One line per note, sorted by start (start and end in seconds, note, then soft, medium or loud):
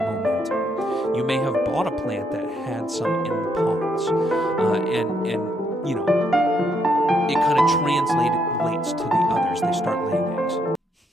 0.00 0.12 A3 soft
0.00 0.22 E5 medium
0.13 0.26 A3 soft
0.25 0.39 C4 soft
0.25 0.50 D5 medium
0.39 0.52 E4 soft
0.51 0.62 A3 soft
0.51 0.76 C5 medium
0.64 0.77 A3 soft
0.78 0.91 C4 soft
0.78 1.00 G4 medium
0.91 1.03 E4 soft
1.04 1.15 A3 soft
1.04 1.28 A4 soft
1.17 1.29 A3 soft
1.29 1.42 C4 soft
1.29 1.53 C5 medium
1.41 1.53 E4 soft
1.54 1.66 B3 soft
1.54 2.81 D5 medium
1.67 1.80 D4 soft
1.80 1.92 G#4 soft
1.92 2.05 D4 soft
2.04 2.16 B3 soft
2.18 2.30 G#4 soft
2.30 2.43 D4 soft
2.43 2.55 G#4 soft
2.56 2.66 C4 soft
2.68 2.81 C4 soft
2.80 2.93 E4 soft
2.93 3.05 A4 soft
3.05 3.18 E3 medium
3.05 3.30 C5 medium
3.19 3.32 B3 soft
3.30 3.44 E4 soft
3.30 3.56 B4 medium
3.45 3.58 G4 soft
3.57 3.69 E3 soft
3.57 3.72 A4 medium
3.69 3.82 B3 soft
3.81 3.95 E4 soft
3.81 3.94 G4 medium
3.95 4.08 G4 soft
4.07 4.20 E3 soft
4.07 4.32 A4 medium
4.19 4.33 B3 soft
4.31 4.45 E4 soft
4.31 4.48 B4 medium
4.44 4.57 G4 soft
4.50 4.57 B4 medium
4.58 4.70 F#3 medium
4.58 4.83 A4 medium
4.70 4.83 D#4 soft
4.84 4.96 A4 soft
4.97 5.09 D#4 soft
5.09 5.21 F#3 soft
5.21 5.34 A4 soft
5.34 5.46 D#4 soft
5.46 5.58 A4 soft
5.59 5.70 G3 soft
5.71 5.84 B3 soft
5.84 5.97 E4 soft
5.95 6.08 G4 medium
6.07 6.20 F3 medium
6.07 6.23 D5 medium
6.20 6.33 A3 soft
6.33 6.46 D4 soft
6.33 6.79 F5 loud
6.46 6.59 A4 soft
6.59 6.71 F3 medium
6.72 6.85 A3 soft
6.85 6.97 D4 soft
6.85 7.07 A5 medium
6.98 7.10 A4 soft
7.09 7.21 F3 medium
7.09 7.24 G5 medium
7.22 7.35 A3 soft
7.35 7.47 D4 soft
7.35 7.57 A5 medium
7.47 7.59 A4 soft
7.58 7.70 E3 medium
7.58 8.09 B5 loud
7.71 7.84 B3 soft
7.84 7.97 E4 soft
7.97 8.10 G#4 soft
8.09 8.21 E3 medium
8.09 8.56 G#5 medium
8.23 8.35 B3 soft
8.35 8.48 E4 soft
8.47 8.60 G#4 soft
8.59 8.71 E3 medium
8.59 9.06 E5 medium
8.72 8.85 B3 soft
8.86 8.99 D4 soft
9.00 9.11 G#4 soft
9.11 9.23 F3 medium
9.11 9.33 A5 medium
9.25 9.37 A3 soft
9.36 9.49 C4 soft
9.36 9.59 G5 medium
9.51 9.63 A4 soft
9.62 9.74 F3 soft
9.62 9.87 F5 medium
9.75 9.88 A3 soft
9.87 10.00 C4 soft
9.87 10.03 C5 medium
10.00 10.13 A4 soft
10.12 10.25 F3 soft
10.12 10.28 D5 medium
10.25 10.39 A3 soft
10.38 10.52 C4 soft
10.38 10.62 C5 medium
10.53 10.64 A4 soft
10.65 10.75 E3 soft
10.65 10.75 A4 medium